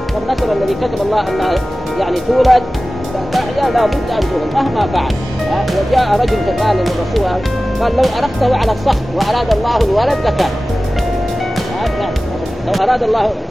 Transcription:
Already playing: C4 G#4 A#4
0.09 kick, closed hi-hat
0.38 D#2 D#3 D#4 F#4 A#4, kick, closed hi-hat
0.68 closed hi-hat
0.97 closed hi-hat
1.27 D#4 F#4 A#4, closed hi-hat
1.42 D#4 F#4 A#4, closed hi-hat
1.57 kick, closed hi-hat
1.72 closed hi-hat
1.86 D#4 F#4 A#4, closed hi-hat
2.16 closed hi-hat
2.30 D#4 F#4 A#4
2.45 kick, closed hi-hat
2.74 F1 F2 D#4 F4 G#4, kick, closed hi-hat
3.04 closed hi-hat
3.33 snare, clap, closed hi-hat
3.63 D#4 F4 A#4, closed hi-hat
3.78 D#4 F4 G#4, closed hi-hat
3.92 kick, closed hi-hat
4.07 closed hi-hat
4.22 D#4 F4 G#4, kick, snare, closed hi-hat
4.51 high tom
4.66 D#4 F4 G#4, mid tom
4.81 mid tom
4.95 floor tom
5.10 F1 G#3 C4 D#4, kick, crash
5.39 D#4 D#5, closed hi-hat
5.54 C2
5.68 snare, clap, closed hi-hat
5.98 F1, closed hi-hat
6.13 closed hi-hat
6.28 G#3 C4 D#4 F4 F5, kick, closed hi-hat
6.58 G#1 D#4 D#5, closed hi-hat
6.87 snare, clap, closed hi-hat
7.16 kick, closed hi-hat
7.44 G#1 C4 C5, kick, closed hi-hat
7.75 closed hi-hat
7.90 D#2
8.04 snare, clap, closed hi-hat
8.34 G#1 G#3 C4 D#4, closed hi-hat
8.63 kick, closed hi-hat
8.78 closed hi-hat
8.93 C2, kick, closed hi-hat
9.22 snare, clap, closed hi-hat
9.51 kick, closed hi-hat
9.81 F#1, kick, closed hi-hat
10.09 D#4 D#5, closed hi-hat
10.25 C#2
10.39 snare, clap, closed hi-hat
10.69 F#1 A#3 C#4 F#4, closed hi-hat
10.84 closed hi-hat
10.96 F4 F5, kick, closed hi-hat
11.13 closed hi-hat
11.28 A#1, closed hi-hat
11.40 F#5
11.44 F#4
11.57 snare, clap, closed hi-hat
11.85 D#4 D#5, kick, closed hi-hat
12.16 D#2 F#3 C#4 F4, kick, closed hi-hat
12.46 closed hi-hat
12.60 A#2
12.74 clap, closed hi-hat

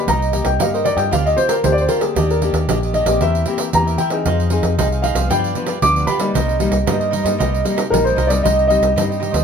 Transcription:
Already playing: A#3 D#4 G4
0.07 C2 C3 D#4 A#4 C5 D#5 A#5, pandeiro
0.22 pandeiro
0.32 A#3 D#4 G4 A#4 C5 D#5, pandeiro
0.45 C2 G5, pandeiro
0.59 G2 A#3 D#4 G4 A#4 C5 D#5 F5, pandeiro
0.74 A#4 C5 D#5, pandeiro
0.84 D#4 A#4 C5 D5 D#5, pandeiro
0.96 G2 C4 F4 G4 A#4 C5 D#5 G5, pandeiro
1.11 D2 D3 F4 G4 C5 D5 F5, pandeiro
1.26 D#5, pandeiro
1.37 C4 F4 G4 C5 D5, pandeiro
1.49 F4 G4 A#4 C5 D5, pandeiro
1.63 D2 D3 C4 F4 G4 C5, pandeiro
1.72 D5
1.77 G4 C5 D5, pandeiro
1.88 F4 G4 A#4 C5 D5, pandeiro
2.01 A#3 D4 G4 G#4 C5 D5, pandeiro
2.15 D#2 D#3 D4 G4 D5 D#5, pandeiro
2.30 A#4, pandeiro
2.42 A#3 D4 G4 D5 D#5, pandeiro
2.53 D#2, pandeiro
2.68 A#1 A#2 A#3 D4 G4 D5 D#5, pandeiro
2.83 G4 D5 D#5, pandeiro
2.93 D4 G4 D5 D#5, pandeiro
3.06 A#1 A#3 C4 G4 D5 D#5, pandeiro
3.21 E2 E3 E4 A#4 C5 E5, pandeiro
3.35 pandeiro
3.46 A#3 C4 E4 G4 A#4 C5 E5, pandeiro
3.58 E4 A#4 C5 E5, pandeiro
3.73 E2 E3 A#3 C4 G4 A#5, pandeiro
3.87 A#4 C5 E5, pandeiro
3.98 E4 A#4 C5 E5 G5, pandeiro
4.10 C4 D#4 G#4 A#4 C5 E5, pandeiro
4.25 F2 F3 D#4 G#4 C5 F5, pandeiro
4.40 pandeiro
4.50 C4 D#4 G#4 C5 F5, pandeiro
4.63 F2, pandeiro
4.78 C2 C3 C4 D#4 G#4 C5 F5, pandeiro
4.92 G#4 C5 F5, pandeiro
5.02 D#4 G#4 C5 F5, pandeiro
5.15 C2 F3 B3 D4 G#4 C5 F5, pandeiro
5.30 G2 F4 G4 B4 D5 G5, pandeiro
5.44 pandeiro
5.55 F3 B3 D4 F4 G4 B4 D5, pandeiro
5.66 F4 G4 B4 D5, pandeiro
5.82 D2 D3 F3 B3 D4 D6, pandeiro
5.96 G4 B4 D5, pandeiro
6.07 F4 G4 B4 D5 B5, pandeiro
6.19 G3 A#3 D#4 G4 B4 D5, pandeiro
6.34 C2 C3 D#4 A#4 C5 D#5, pandeiro
6.49 pandeiro
6.59 G3 A#3 D#4 A#4 C5 D#5, pandeiro
6.71 C2, pandeiro
6.87 G2 G3 A#3 D#4 A#4 C5 D#5, pandeiro
7.00 A#4 C5 D#5, pandeiro
7.11 D#4 A#4 C5 D#5, pandeiro
7.23 G2 G3 A#3 D#4 A#4 C5 D#5, pandeiro
7.38 C2 C3 D#4 A#4 C5 D#5, pandeiro
7.54 pandeiro
7.65 G3 A#3 D#4 A#4 C5 D#5, pandeiro
7.76 D#4 A#4 C5 D#5, pandeiro
7.90 A#1 G2 G3 A#3 D#4 A#4, pandeiro
8.04 A#4 C5 D#5, pandeiro
8.16 C2 D#4 A#4 C5 D#5, pandeiro
8.27 G3 C4 D#4 A#4 C5 D5 D#5, pandeiro
8.43 C2 C3 D#4 G4 C5 D#5, pandeiro
8.59 pandeiro
8.67 G3 C4 D#4 G4 C5 D#5, pandeiro
8.81 C2, pandeiro
8.96 G2 G3 C4 D#4 G4 C5 D#5, pandeiro
9.09 G4 C5 D#5, pandeiro
9.20 D#4 G4 C5 D#5, pandeiro
9.31 D2 F3 B3 D4 G4 C5 D#5, pandeiro

